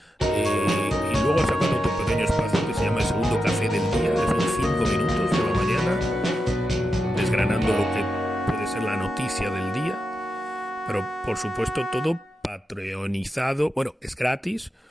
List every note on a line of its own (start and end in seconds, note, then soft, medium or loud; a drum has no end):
0.20 0.76 F#1 medium
0.20 0.55 F#3 medium
0.20 2.07 F#3 medium
0.20 0.56 C#4 medium
0.20 0.55 D#4 loud
0.20 1.37 A#4 medium
0.20 0.54 A#4 medium
0.20 kick medium
0.20 closed hi-hat medium
0.45 0.91 D#4 medium
0.45 0.88 C#5 medium
0.45 closed hi-hat medium
0.55 0.90 C#4 soft
0.55 0.91 D#4 soft
0.55 0.91 A#4 soft
0.67 1.14 C#4 medium
0.67 snare medium
0.67 closed hi-hat medium
0.90 1.10 F#1 medium
0.90 1.49 F#3 medium
0.90 1.49 C#4 medium
0.90 2.30 D#4 medium
0.90 1.50 D#4 medium
0.90 1.48 A#4 medium
0.90 1.15 D#5 medium
0.90 kick medium
0.90 closed hi-hat medium
1.14 1.33 F#1 medium
1.14 1.59 C#4 medium
1.14 2.10 C#5 medium
1.14 kick medium
1.14 closed hi-hat medium
1.38 1.57 F#1 medium
1.38 1.84 A#4 medium
1.38 kick medium
1.38 closed hi-hat medium
1.49 1.59 C#4 soft
1.49 1.60 D#4 soft
1.49 1.61 A#4 medium
1.60 1.80 F#1 medium
1.60 1.82 F#3 medium
1.60 1.83 C#4 medium
1.60 2.12 C#4 medium
1.60 1.84 D#4 medium
1.60 1.84 A#4 medium
1.60 snare medium
1.60 closed hi-hat medium
1.83 2.03 F#1 medium
1.83 2.07 F#3 medium
1.83 2.07 C#4 medium
1.83 2.08 D#4 medium
1.83 2.07 A#4 medium
1.83 2.08 A#4 medium
1.83 open hi-hat medium
2.06 2.63 G#1 medium
2.06 3.92 G#3 medium
2.06 2.42 G#3 medium
2.06 2.42 B3 medium
2.06 2.42 D#4 medium
2.06 2.28 A#4 medium
2.06 3.22 A#4 medium
2.06 2.41 A#4 medium
2.06 kick medium
2.06 closed hi-hat medium
2.29 2.76 D#4 medium
2.29 3.19 A#4 medium
2.29 closed hi-hat medium
2.43 2.77 B3 soft
2.43 2.77 D#4 soft
2.43 2.77 A#4 soft
2.53 2.98 B3 medium
2.53 snare medium
2.53 closed hi-hat medium
2.77 2.96 G#1 medium
2.77 3.35 G#3 medium
2.77 3.35 B3 medium
2.77 2.88 C#4 medium
2.77 3.35 D#4 medium
2.77 3.34 A#4 medium
2.77 kick medium
2.77 closed hi-hat medium
2.88 3.92 D#4 soft
2.99 3.19 G#1 medium
2.99 3.45 B3 medium
2.99 kick medium
2.99 closed hi-hat medium
3.23 3.43 G#1 medium
3.23 3.34 G#4 medium
3.23 kick medium
3.23 snare soft
3.23 closed hi-hat medium
3.34 3.46 B3 soft
3.34 3.46 D#4 soft
3.34 3.46 A#4 medium
3.34 3.68 A#4 medium
3.46 3.66 G#1 loud
3.46 3.68 G#3 medium
3.46 3.97 B3 medium
3.46 3.68 B3 medium
3.46 3.69 D#4 medium
3.46 3.70 A#4 medium
3.46 snare loud
3.46 closed hi-hat medium
3.69 3.89 G#1 medium
3.69 3.92 G#3 medium
3.69 3.93 B3 medium
3.69 3.93 D#4 medium
3.69 3.97 A#4 medium
3.69 3.93 A#4 medium
3.69 open hi-hat medium
3.92 4.48 D#2 medium
3.92 4.27 D#3 medium
3.92 4.38 F#3 medium
3.92 4.28 A#3 medium
3.92 5.07 F4 medium
3.92 4.27 F#4 medium
3.92 4.25 A#4 medium
3.92 kick medium
3.92 closed hi-hat medium
4.15 4.61 A#3 medium
4.15 4.64 C#5 medium
4.15 closed hi-hat medium
4.27 4.60 A#3 soft
4.27 4.61 F#4 soft
4.27 4.62 A#4 medium
4.39 4.85 F#3 medium
4.39 snare medium
4.39 closed hi-hat medium
4.61 4.81 D#2 medium
4.61 5.20 A#3 medium
4.61 5.59 A#3 medium
4.61 5.20 F#4 medium
4.61 5.18 A#4 medium
4.61 5.34 D#5 loud
4.61 kick medium
4.61 closed hi-hat medium
4.85 5.04 D#2 medium
4.85 5.31 F#3 medium
4.85 kick medium
4.85 closed hi-hat medium
5.08 5.27 D#2 loud
5.08 5.59 F4 medium
5.08 kick medium
5.08 snare soft
5.08 closed hi-hat medium
5.19 5.29 A#3 soft
5.19 5.30 F#4 soft
5.19 5.31 A#4 medium
5.30 5.50 D#2 medium
5.30 5.53 F3 medium
5.30 5.54 F#3 medium
5.30 5.54 A#3 medium
5.30 5.55 F#4 medium
5.30 5.55 A#4 medium
5.30 5.79 C#5 medium
5.30 snare loud
5.30 closed hi-hat medium
5.54 6.21 B1 medium
5.54 5.76 F#3 medium
5.54 5.77 F#3 medium
5.54 5.76 B3 medium
5.54 5.77 D4 medium
5.54 5.77 F#4 medium
5.54 kick medium
5.54 open hi-hat medium
5.77 6.12 B2 medium
5.77 6.12 F#3 medium
5.77 6.23 F#3 medium
5.77 6.12 B3 medium
5.77 6.91 D4 medium
5.77 6.11 D4 medium
5.77 6.10 F#4 medium
5.77 6.66 B4 medium
5.77 closed hi-hat medium
6.01 6.45 B3 medium
6.01 kick medium
6.01 closed hi-hat medium
6.11 6.46 B3 soft
6.11 6.46 D4 soft
6.11 6.46 F#4 medium
6.24 6.69 F#3 medium
6.24 snare medium
6.24 closed hi-hat medium
6.46 6.66 B1 medium
6.46 7.14 F#3 medium
6.46 7.65 B3 medium
6.46 7.04 B3 medium
6.46 7.04 D4 medium
6.46 7.03 F#4 medium
6.46 kick medium
6.46 closed hi-hat medium
6.69 6.89 B1 medium
6.69 7.15 F#3 medium
6.69 kick medium
6.69 closed hi-hat medium
6.93 7.12 B1 medium
6.93 7.37 D4 medium
6.93 kick medium
6.93 closed hi-hat medium
7.04 7.14 B3 soft
7.04 7.15 D4 medium
7.04 7.15 F#4 medium
7.15 7.35 B1 medium
7.15 7.37 F#3 medium
7.15 7.58 F#3 medium
7.15 7.38 B3 medium
7.15 7.38 D4 medium
7.15 7.39 F#4 medium
7.15 snare medium
7.28 high tom medium
7.38 7.58 B1 medium
7.38 7.56 F#3 medium
7.38 7.62 B3 medium
7.38 7.66 D4 medium
7.38 7.62 D4 medium
7.38 7.63 F#4 medium
7.38 mid tom medium
7.50 floor tom medium
7.57 12.07 D#3 medium
7.57 12.05 F#3 medium
7.61 12.06 F#1 medium
7.61 12.13 A#3 medium
7.61 12.11 C#4 medium
7.61 12.05 F#4 medium
7.61 kick medium
7.61 crash medium
7.68 12.19 C#4 medium
7.68 12.16 D#4 medium
7.72 12.20 A#4 medium